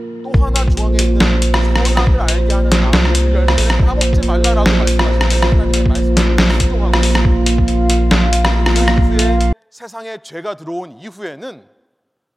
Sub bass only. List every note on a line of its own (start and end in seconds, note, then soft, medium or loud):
0.34 1.19 A#1 loud
1.21 2.05 A#1 loud
2.07 2.92 A#1 medium
2.93 3.56 C2 loud
3.58 3.78 A#1 loud
3.79 4.64 A#1 medium
4.66 5.51 A#1 loud
5.52 6.37 A#1 loud
6.38 7.23 A#1 loud
7.25 8.10 A#1 medium
8.11 8.96 A#1 loud
8.97 9.53 A#1 loud